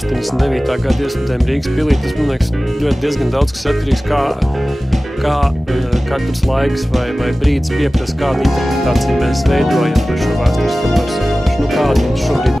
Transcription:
0.02 G#1 D#4 G#4 C5
0.14 A#1 D#4 G#4 D#5, open hi-hat
0.27 C2, muted clean electric guitar stroke, closed hi-hat
0.39 C#2, muted clean electric guitar stroke, kick, closed hi-hat
0.52 F4 G#4 C5
0.64 F4 G#4 C5, open hi-hat
0.77 A#1, muted clean electric guitar stroke, closed hi-hat
0.89 muted clean electric guitar stroke, kick, snare, closed hi-hat
1.03 F4 G#4 C5
1.14 C2 F4 G#4 C5, open hi-hat
1.28 muted clean electric guitar stroke, closed hi-hat
1.40 D#2, kick, closed hi-hat
1.54 muted clean electric guitar stroke
1.65 A#1 C#4 F#4 C5, open hi-hat
1.78 muted clean electric guitar stroke, closed hi-hat
1.90 C#2, muted clean electric guitar stroke, kick, snare, closed hi-hat
2.03 C#4 F#4 A#4
2.15 A#1 D#4 G#4 D#5, open hi-hat
2.28 muted clean electric guitar stroke, closed hi-hat
2.40 A#1, muted clean electric guitar stroke, kick, closed hi-hat
2.53 D#4 G#4 C5
2.65 D#4 G#4 C5, open hi-hat
2.79 A#1, muted clean electric guitar stroke, closed hi-hat
2.91 muted clean electric guitar stroke, kick, snare, closed hi-hat
3.04 D#4 G#4 C5
3.15 A#1 D#4 G#4 C5, open hi-hat
3.28 muted clean electric guitar stroke, closed hi-hat
3.41 kick, closed hi-hat
3.53 muted clean electric guitar stroke, snare
3.65 G#1 D#4 G#4 D#5, open hi-hat
3.79 muted clean electric guitar stroke, closed hi-hat
3.90 muted clean electric guitar stroke, kick, snare, closed hi-hat
4.04 G#1 D#4 G#4 C5
4.16 A#1 D#4 G#4 D#5, open hi-hat
4.29 C2, muted clean electric guitar stroke, closed hi-hat
4.41 C#2, muted clean electric guitar stroke, kick, closed hi-hat
4.54 F4 G#4 C5
4.66 F4 G#4 C5, open hi-hat
4.79 C2, muted clean electric guitar stroke, closed hi-hat
4.91 muted clean electric guitar stroke, kick, snare, closed hi-hat
5.04 F4 G#4 C5
5.16 C#2 F4 G#4 C5, open hi-hat
5.30 muted clean electric guitar stroke, closed hi-hat
5.43 D#2, kick, closed hi-hat
5.56 muted clean electric guitar stroke
5.67 A#1 C#4 F#4 C5, open hi-hat
5.81 muted clean electric guitar stroke, closed hi-hat
5.92 C#2, muted clean electric guitar stroke, kick, snare, closed hi-hat
6.06 C#4 F#4 A#4
6.18 A#1 C4 D#4 A#4, open hi-hat
6.31 muted clean electric guitar stroke, closed hi-hat
6.43 A#1, muted clean electric guitar stroke, kick, closed hi-hat
6.57 C4 D#4 G#4
6.69 C4 D#4 G#4, open hi-hat
6.82 A#1, muted clean electric guitar stroke, closed hi-hat
6.94 muted clean electric guitar stroke, kick, snare, closed hi-hat
7.07 C4 D#4 G#4
7.18 A#1 C4 D#4 G#4, open hi-hat
7.33 muted clean electric guitar stroke, closed hi-hat
7.44 D#2, kick, closed hi-hat
7.58 muted clean electric guitar stroke
7.69 C#2 C#4 F#4 A#4, open hi-hat
7.83 muted clean electric guitar stroke, closed hi-hat
7.93 muted clean electric guitar stroke, kick, snare, closed hi-hat
8.07 D#2, muted clean electric guitar stroke
8.18 A#1 C#4 F#4 A#4, open hi-hat
8.32 C2 C#4 F#4 G#4, closed hi-hat
8.44 C#2 C#3 F3 G#3 C4 F4 G#4 C5 F5 G#5, muted clean electric guitar stroke, kick, crash, tambourine
8.58 C4 F4 G#4
8.70 C4 F4 G#4, open hi-hat, tambourine
8.83 C2 C#3 F3 G#3 C4 F4, muted clean electric guitar stroke, closed hi-hat
8.94 C2, muted clean electric guitar stroke, kick, snare, closed hi-hat, tambourine
9.08 C4 F4 G#4
9.20 C#2 C4 F4 G#4, open hi-hat
9.33 muted clean electric guitar stroke, closed hi-hat
9.45 D#2 D#3 F#3 A#3 C#4 F#4 D#5 F#5, kick, closed hi-hat, tambourine
9.58 D#2, muted clean electric guitar stroke, snare
9.69 D#3 F#3 A#3 C#4 F#4 C5, open hi-hat, tambourine
9.83 muted clean electric guitar stroke, closed hi-hat
9.94 muted clean electric guitar stroke, kick, snare, closed hi-hat, tambourine
10.08 D#2 C#4 F#4 A#4
10.19 A#1 D#3 G#3 A#3 C4 D#4 F4 G#4 C5 D#5 F5, open hi-hat, tambourine
10.32 G#1, muted clean electric guitar stroke, closed hi-hat
10.44 A#1, muted clean electric guitar stroke, kick, closed hi-hat, tambourine
10.58 D#4 G#4 C5
10.69 D#4 G#4 C5, open hi-hat, tambourine
10.83 A#1 D#3 G#3 A#3 C4 F4, muted clean electric guitar stroke, closed hi-hat
10.95 muted clean electric guitar stroke, kick, snare, closed hi-hat, tambourine
11.08 D#4 G#4 C5
11.19 G#1 D#4 G#4 C5, open hi-hat, tambourine
11.33 muted clean electric guitar stroke, closed hi-hat
11.46 kick, closed hi-hat, tambourine
11.58 G#1, muted clean electric guitar stroke, snare
11.69 D#3 G#3 A#3 C4 D#4 F4 G#4 D#5, open hi-hat, tambourine
11.83 A#1, muted clean electric guitar stroke, closed hi-hat
11.88 G#3 G#4
11.95 A#3 A#4, muted clean electric guitar stroke, kick, snare, closed hi-hat, tambourine
12.04 C4 C5
12.09 A#1 C#4 C#5, muted clean electric guitar stroke
12.20 A#1 D#4 D#5, open hi-hat, tambourine
12.29 F4 F5
12.35 C2 F#4 F#5, muted clean electric guitar stroke, closed hi-hat
12.45 C#2 C#3 F3 G#3 C4 F4 G#4 F5 G#5, muted clean electric guitar stroke, kick, closed hi-hat, tambourine

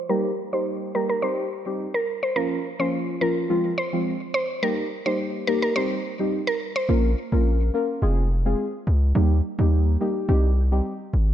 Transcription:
0.09 G3 A#3 D#4 G4 A#4
0.52 G3 A#3 D#4 G4 C5
0.94 G3 A#3 D#4 G4 A#4
1.09 A#4
1.22 G3 C4 D#4 G4 C5
1.66 G3 C4 D#4 G4
1.94 A#4
2.23 C5
2.36 F3 A#3 C#4 F4 A#4
2.79 F3 A#3 C#4 F4 C5
3.21 F3 A#3 C#4 F4 A#4
3.49 F3 G#3 C4 F4
3.78 C5
3.93 F3 G#3 C4 F4
4.34 C5
4.62 G3 A#3 D#4 G4 A#4
5.06 G3 A#3 D#4 G4 C5
5.47 G3 A#3 D#4 G4 A#4
5.62 A#4
5.76 G3 C4 D#4 G4 C5
6.19 G3 C4 D#4 G4
6.47 A#4
6.76 C5
6.88 A#1 A#3 C#4 F4 A#4
7.32 A#1 A#3 C#4 F4 A#4
7.74 A#3 C#4 F4 A#4
8.02 F1 G#3 C4 F4 G#4
8.45 G#3 C4 F4 G#4
8.87 C#2
9.15 D#2 G3 A#3 D#4 G4
9.58 D#2 G3 A#3 D#4 G4
10.00 G3 A#3 D#4 G4
10.28 C2 G3 C4 D#4 G4
10.72 G3 C4 D#4 G4
11.13 G#1

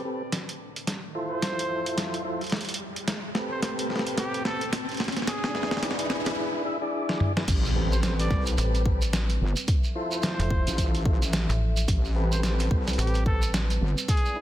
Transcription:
Already playing: A3 C4 G4 B4, riser
0.05 C4 G4 A4 B4
0.32 snare, closed hi-hat
0.49 closed hi-hat
0.76 closed hi-hat
0.87 F3 E5, snare, closed hi-hat
1.15 E4 F4 A4 C5
1.31 C5
1.42 snare, closed hi-hat
1.59 closed hi-hat
1.86 closed hi-hat
1.98 snare, closed hi-hat
2.14 closed hi-hat
2.25 E4 F4 A4 C5
2.41 closed hi-hat
2.44 closed hi-hat
2.47 closed hi-hat
2.50 snare, closed hi-hat
2.52 closed hi-hat
2.56 closed hi-hat
2.61 closed hi-hat
2.65 closed hi-hat
2.69 closed hi-hat
2.74 closed hi-hat
2.96 closed hi-hat
3.07 A3 C4 G4 B4, snare, closed hi-hat
3.34 C4 G4 A4 B4, snare
3.51 C5
3.62 C5, snare, closed hi-hat
3.79 closed hi-hat
3.90 snare
3.95 snare
3.99 snare
4.07 closed hi-hat
4.18 G4, snare, closed hi-hat
4.34 closed hi-hat
4.44 C4 G4 A4 B4, snare
4.61 closed hi-hat
4.73 snare, closed hi-hat
4.89 closed hi-hat
4.92 closed hi-hat
4.94 closed hi-hat
4.97 snare, closed hi-hat
5.00 closed hi-hat
5.04 closed hi-hat
5.08 snare, closed hi-hat
5.12 closed hi-hat
5.16 snare, closed hi-hat
5.22 snare
5.27 G#3 E4 G#4 D5, snare, closed hi-hat
5.44 snare
5.55 D4 E4 G#4 B4, snare
5.63 snare
5.71 snare
5.77 snare
5.83 snare, closed hi-hat
5.91 snare
5.99 closed hi-hat
6.10 snare
6.26 snare, closed hi-hat
6.65 D4 E4 G#4 E5
6.82 D4 E4 G#4 D5
7.09 snare
7.20 mid tom
7.37 D4 E4 G#4 B4, snare
7.47 A1 G3 C4 B4, kick, closed hi-hat, crash, impact, shekere
7.65 shekere
7.75 C4 G4 A4 B4
7.92 C5, shekere
8.03 C5, snare, closed hi-hat, shekere
8.19 D5, closed hi-hat, shekere
8.31 C2, kick, snare
8.46 closed hi-hat, shekere
8.58 A1, closed hi-hat, shekere
8.75 closed hi-hat, shekere
8.86 C4 G4 A4 B4, kick
9.02 closed hi-hat, shekere
9.13 snare, closed hi-hat, shekere
9.29 closed hi-hat, shekere
9.41 G1
9.56 closed hi-hat, shekere
9.67 F3 A4 E5, kick, closed hi-hat, shekere
9.84 shekere
9.95 E4 F4 A4 C5
10.11 C5, shekere
10.22 snare, closed hi-hat, shekere
10.39 F1, closed hi-hat, shekere
10.50 kick
10.67 A1, closed hi-hat, shekere
10.78 kick, closed hi-hat, shekere
10.95 closed hi-hat, shekere
11.05 E4 F4 A4 C5, kick
11.22 closed hi-hat, shekere
11.33 snare, closed hi-hat, shekere
11.49 A1, closed hi-hat, shekere
11.77 closed hi-hat, shekere
11.88 A1 G3 C4 B4, kick, closed hi-hat, shekere
12.05 shekere
12.15 C4 G4 A4 B4
12.32 C5, shekere
12.43 C5, snare, closed hi-hat, shekere
12.59 closed hi-hat, shekere
12.71 C2, kick
12.88 snare, closed hi-hat, shekere
12.93 closed hi-hat
12.98 A1 G4, closed hi-hat, shekere
13.07 closed hi-hat
13.14 closed hi-hat, shekere
13.25 C4 G4 A4 B4, kick
13.42 closed hi-hat, shekere
13.54 snare, closed hi-hat, shekere
13.70 closed hi-hat, shekere
13.81 G1
13.98 closed hi-hat, shekere
14.08 G#3 E4 G#4 D5, kick, closed hi-hat, shekere
14.17 closed hi-hat
14.26 shekere
14.36 D4 E4 G#4 B4

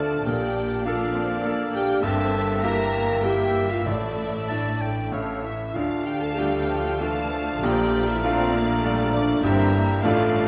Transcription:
Already playing: D2 D3 F3 A3 C4 D4 A4 D5 F5 A5
0.25 A#1 A#2 A#3 G4 D5 F5 G5 A5
0.85 A#3 D4 F4 A4 D5 F5 A5
1.14 C4
1.44 A#3 D4 A4
1.73 G4 G5
2.03 G1 G2 A#3 C4 A4 E5 G5 A5
2.61 A#3 E4 G4 A#4 E5 G5 A#5
3.22 A#3 E4 G4 E5 G5
3.69 F4 F5
3.83 A1 A2 A3 E4 D5 E5
3.87 A2 A3 E5 A5
4.49 A3 D4 E4 A5
4.81 G5
5.12 A1 A2 A3 C#4 E4 C#5 E5 F5 A5
5.43 E4 E5
5.74 D2 D3 A3 F4 D5 F5 A5
6.05 G4 G5
6.21 A4 A5
6.36 G3 A3 D4 F4 G4 G5
6.69 F3
7.00 E3 A3 D4 F4 A4 F5 A5
7.32 F3
7.61 A#1 A#2 G4 D5 G5 A#5
8.09 E4 E5
8.23 A3 C4 D4 F4 D5 F5
8.55 A#3
8.84 G3 A3 D4 F4
9.12 F3 D4 D5
9.42 G1 G2 G3 A#3 C4 E4 G4 A#4 E5 G5 A#5
9.73 A#3
10.02 A1 A2 A3 D4 F4 D5 F5 A5
10.33 G3

